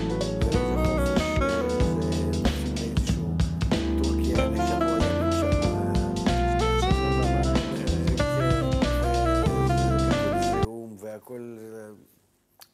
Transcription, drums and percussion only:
0.10 closed hi-hat
0.21 closed hi-hat
0.41 kick, closed hi-hat
0.52 kick, closed hi-hat
0.85 kick, closed hi-hat
1.06 closed hi-hat
1.16 snare, closed hi-hat
1.36 kick
1.49 snare, closed hi-hat
1.69 closed hi-hat
1.80 kick, closed hi-hat
2.02 closed hi-hat
2.12 closed hi-hat
2.33 closed hi-hat
2.45 snare, closed hi-hat
2.66 closed hi-hat
2.76 closed hi-hat
2.97 kick, closed hi-hat
3.07 kick, closed hi-hat
3.40 kick, closed hi-hat
3.61 kick, closed hi-hat
3.71 snare, closed hi-hat
4.04 closed hi-hat
4.24 closed hi-hat
4.35 kick, closed hi-hat
4.56 closed hi-hat
4.67 closed hi-hat
4.88 closed hi-hat
5.00 snare, closed hi-hat
5.32 closed hi-hat
5.52 kick, closed hi-hat
5.62 kick, closed hi-hat
5.95 kick, closed hi-hat
6.16 closed hi-hat
6.26 snare, closed hi-hat
6.59 snare, closed hi-hat
6.80 closed hi-hat
6.91 kick, closed hi-hat
7.12 closed hi-hat
7.23 closed hi-hat
7.43 closed hi-hat
7.55 snare, closed hi-hat
7.76 closed hi-hat
7.87 closed hi-hat
8.07 kick, closed hi-hat
8.17 kick, closed hi-hat
8.51 kick, closed hi-hat
8.72 kick, closed hi-hat
8.82 snare, closed hi-hat
9.03 closed hi-hat
9.14 closed hi-hat
9.35 closed hi-hat
9.46 kick, closed hi-hat
9.67 closed hi-hat
9.77 closed hi-hat
9.99 closed hi-hat
10.11 snare, closed hi-hat
10.42 closed hi-hat

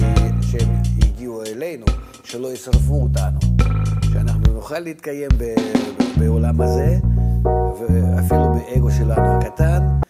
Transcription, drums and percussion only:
0.16 kick, cross-stick, closed hi-hat
0.42 closed hi-hat
0.59 closed hi-hat
0.84 closed hi-hat
1.01 kick, closed hi-hat
1.45 closed hi-hat
1.87 kick, cross-stick, closed hi-hat
2.14 closed hi-hat
2.29 closed hi-hat
2.55 closed hi-hat
2.73 kick, closed hi-hat
3.17 closed hi-hat
3.41 closed hi-hat
3.59 kick, cross-stick, closed hi-hat
3.86 closed hi-hat
4.03 closed hi-hat
4.28 closed hi-hat
4.45 kick
5.30 kick
5.57 snare
5.75 snare
6.00 snare

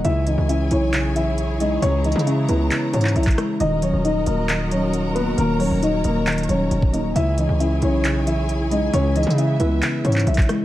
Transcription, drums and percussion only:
0.05 closed hi-hat
0.27 closed hi-hat
0.49 closed hi-hat
0.71 closed hi-hat
0.93 clap, closed hi-hat
1.16 closed hi-hat
1.38 closed hi-hat
1.60 closed hi-hat
1.82 closed hi-hat
2.04 closed hi-hat, open hi-hat
2.12 closed hi-hat
2.19 closed hi-hat
2.27 closed hi-hat
2.49 closed hi-hat
2.71 clap, closed hi-hat
2.93 closed hi-hat
3.01 clap, closed hi-hat
3.08 closed hi-hat
3.16 closed hi-hat
3.23 kick, clap, closed hi-hat
3.31 closed hi-hat
3.38 cross-stick, closed hi-hat
3.60 closed hi-hat
3.82 closed hi-hat
4.05 closed hi-hat
4.26 closed hi-hat
4.49 clap, closed hi-hat
4.71 closed hi-hat
4.93 closed hi-hat
5.16 closed hi-hat
5.38 closed hi-hat
5.60 open hi-hat
5.83 closed hi-hat
6.04 closed hi-hat
6.27 clap, closed hi-hat
6.32 closed hi-hat
6.38 closed hi-hat
6.43 closed hi-hat
6.49 closed hi-hat
6.71 closed hi-hat
6.82 kick
6.94 closed hi-hat
7.16 closed hi-hat
7.38 closed hi-hat
7.60 closed hi-hat
7.82 closed hi-hat
8.04 clap, closed hi-hat
8.27 closed hi-hat
8.49 closed hi-hat
8.71 closed hi-hat
8.93 closed hi-hat
9.16 closed hi-hat, open hi-hat
9.23 closed hi-hat
9.30 closed hi-hat
9.38 closed hi-hat
9.60 closed hi-hat
9.82 clap, closed hi-hat
10.05 closed hi-hat
10.12 clap, closed hi-hat
10.19 closed hi-hat
10.27 closed hi-hat
10.34 kick, clap, closed hi-hat
10.42 closed hi-hat
10.49 cross-stick, closed hi-hat

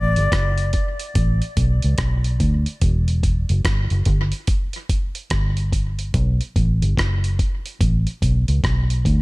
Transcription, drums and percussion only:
0.16 closed hi-hat
0.32 kick, cross-stick, closed hi-hat
0.58 closed hi-hat
0.73 kick, closed hi-hat
0.99 closed hi-hat
1.15 kick, closed hi-hat
1.42 closed hi-hat
1.57 kick, closed hi-hat
1.82 closed hi-hat
1.98 kick, cross-stick, closed hi-hat
2.24 closed hi-hat
2.40 kick, closed hi-hat
2.66 closed hi-hat
2.81 kick, closed hi-hat
3.08 closed hi-hat
3.23 kick, closed hi-hat
3.49 closed hi-hat
3.65 kick, cross-stick, closed hi-hat
3.90 closed hi-hat
4.05 kick, closed hi-hat
4.32 closed hi-hat
4.47 kick, closed hi-hat
4.73 closed hi-hat
4.89 kick, closed hi-hat
5.15 closed hi-hat
5.30 kick, cross-stick, closed hi-hat
5.57 closed hi-hat
5.73 kick, closed hi-hat
5.99 closed hi-hat
6.14 kick, closed hi-hat
6.41 closed hi-hat
6.56 kick, closed hi-hat
6.82 closed hi-hat
6.97 kick, cross-stick, closed hi-hat
7.24 closed hi-hat
7.39 kick, closed hi-hat
7.66 closed hi-hat
7.81 kick, closed hi-hat
8.07 closed hi-hat
8.22 kick, closed hi-hat
8.48 closed hi-hat
8.64 kick, cross-stick, closed hi-hat
8.90 closed hi-hat
9.05 kick, closed hi-hat

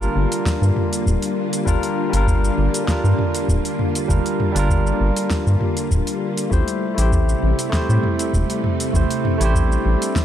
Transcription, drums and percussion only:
0.02 shaker
0.32 open hi-hat, shaker
0.46 kick, snare, shaker
0.63 shaker
0.76 mid tom
0.93 open hi-hat, shaker
1.06 kick, shaker
1.22 open hi-hat, shaker
1.53 open hi-hat, shaker
1.67 kick, shaker
1.83 open hi-hat, shaker
2.13 open hi-hat, shaker
2.27 kick, shaker
2.45 shaker
2.74 open hi-hat, shaker
2.88 kick, snare, shaker
3.05 shaker
3.19 mid tom
3.35 open hi-hat, shaker
3.49 kick, shaker
3.65 open hi-hat, shaker
3.79 mid tom
3.95 open hi-hat, shaker
4.09 kick, shaker
4.26 open hi-hat, shaker
4.40 mid tom
4.56 open hi-hat, shaker
4.70 kick, shaker
4.87 shaker
5.17 open hi-hat, shaker
5.30 kick, snare, shaker
5.47 shaker
5.61 mid tom
5.77 open hi-hat, shaker
5.91 kick, shaker
6.07 open hi-hat, shaker
6.37 open hi-hat, shaker
6.52 kick, shaker
6.68 open hi-hat, shaker
6.98 open hi-hat, shaker
7.12 kick, shaker
7.29 shaker
7.59 open hi-hat, shaker
7.73 kick, snare, shaker
7.90 shaker
8.03 mid tom
8.19 open hi-hat, shaker
8.34 kick, shaker
8.50 open hi-hat, shaker
8.64 mid tom
8.80 open hi-hat, shaker
8.94 kick, shaker
9.11 open hi-hat, shaker
9.25 mid tom
9.41 open hi-hat, shaker
9.55 kick, shaker
9.72 shaker
10.02 open hi-hat, shaker
10.16 kick, snare, shaker

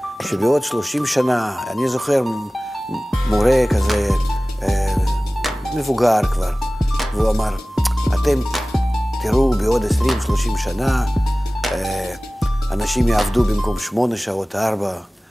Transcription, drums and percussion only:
3.13 crash
3.32 closed hi-hat
3.52 closed hi-hat
3.71 closed hi-hat
3.78 closed hi-hat
3.84 closed hi-hat
3.90 clap, closed hi-hat
4.10 closed hi-hat
4.15 closed hi-hat
4.20 closed hi-hat
4.24 closed hi-hat
4.29 closed hi-hat
4.49 closed hi-hat
4.68 closed hi-hat
4.87 closed hi-hat
5.07 closed hi-hat
5.26 closed hi-hat
5.45 clap, closed hi-hat
5.65 closed hi-hat
5.71 closed hi-hat
5.78 closed hi-hat
5.84 closed hi-hat
5.94 closed hi-hat
6.03 closed hi-hat
6.23 closed hi-hat
6.42 closed hi-hat
6.62 closed hi-hat
6.81 closed hi-hat
6.87 closed hi-hat
6.94 closed hi-hat
7.00 clap, closed hi-hat
7.20 closed hi-hat
7.24 closed hi-hat
7.29 closed hi-hat
7.34 closed hi-hat
7.39 closed hi-hat
7.58 closed hi-hat
7.78 closed hi-hat
7.97 closed hi-hat, open hi-hat
8.03 closed hi-hat
8.10 closed hi-hat
8.16 closed hi-hat
8.23 closed hi-hat
8.29 closed hi-hat
8.36 closed hi-hat
8.40 closed hi-hat
8.45 closed hi-hat
8.50 closed hi-hat
8.55 clap, closed hi-hat
8.61 closed hi-hat
8.68 closed hi-hat
8.74 closed hi-hat
8.94 closed hi-hat
9.13 closed hi-hat
9.32 closed hi-hat
9.52 closed hi-hat
9.71 closed hi-hat
9.90 closed hi-hat
9.97 closed hi-hat
10.03 closed hi-hat
10.10 clap, closed hi-hat
10.29 closed hi-hat
10.34 closed hi-hat
10.39 closed hi-hat
10.44 closed hi-hat
10.48 closed hi-hat
10.68 closed hi-hat
10.87 closed hi-hat
11.07 closed hi-hat
11.26 closed hi-hat
11.45 closed hi-hat
11.65 clap, closed hi-hat
11.84 closed hi-hat
11.91 closed hi-hat
11.97 closed hi-hat
12.03 closed hi-hat
12.13 closed hi-hat
12.23 closed hi-hat
12.42 closed hi-hat
12.62 closed hi-hat
12.81 closed hi-hat
13.00 closed hi-hat
13.07 closed hi-hat
13.13 closed hi-hat
13.20 clap, closed hi-hat
13.39 closed hi-hat
13.44 closed hi-hat
13.49 closed hi-hat
13.53 closed hi-hat
13.58 closed hi-hat
13.78 closed hi-hat

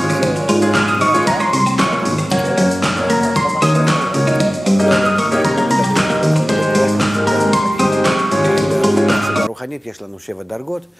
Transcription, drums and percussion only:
0.10 shaker
0.23 kick, closed hi-hat, shaker
0.36 shaker
0.49 open hi-hat, shaker
0.62 shaker
0.74 kick, snare, clap, closed hi-hat, shaker
0.88 shaker
1.01 open hi-hat, shaker
1.14 shaker
1.27 kick, closed hi-hat, shaker
1.40 shaker
1.53 open hi-hat, shaker
1.66 shaker
1.79 kick, snare, clap, closed hi-hat, shaker
1.92 shaker
2.05 open hi-hat, shaker
2.18 shaker
2.32 kick, closed hi-hat, shaker
2.45 shaker
2.58 open hi-hat, shaker
2.71 shaker
2.83 kick, snare, clap, closed hi-hat, shaker
2.97 shaker
3.10 open hi-hat, shaker
3.23 shaker
3.36 kick, closed hi-hat, shaker
3.49 shaker
3.62 open hi-hat, shaker
3.75 shaker
3.88 kick, snare, clap, closed hi-hat, shaker
4.01 shaker
4.14 open hi-hat, shaker
4.27 shaker
4.40 kick, closed hi-hat, shaker
4.53 shaker
4.66 open hi-hat, shaker
4.80 shaker
4.92 kick, snare, clap, closed hi-hat, shaker
5.05 shaker
5.18 open hi-hat, shaker
5.32 shaker
5.45 kick, closed hi-hat, shaker
5.58 shaker
5.71 open hi-hat, shaker
5.84 shaker
5.96 kick, snare, clap, closed hi-hat, shaker
6.10 shaker
6.23 open hi-hat, shaker
6.36 shaker
6.49 kick, closed hi-hat, shaker
6.62 shaker
6.75 open hi-hat, shaker
6.88 shaker
7.00 kick, snare, clap, closed hi-hat, shaker
7.14 shaker
7.27 open hi-hat, shaker
7.40 shaker
7.53 kick, closed hi-hat, shaker
7.66 shaker
7.79 open hi-hat, shaker
7.92 shaker
8.05 kick, snare, clap, closed hi-hat, shaker
8.18 shaker
8.32 open hi-hat, shaker
8.45 shaker
8.58 kick, closed hi-hat, shaker
8.71 shaker
8.84 open hi-hat, shaker
8.97 shaker
9.09 kick, snare, clap, closed hi-hat, shaker
9.23 shaker
9.36 open hi-hat, shaker

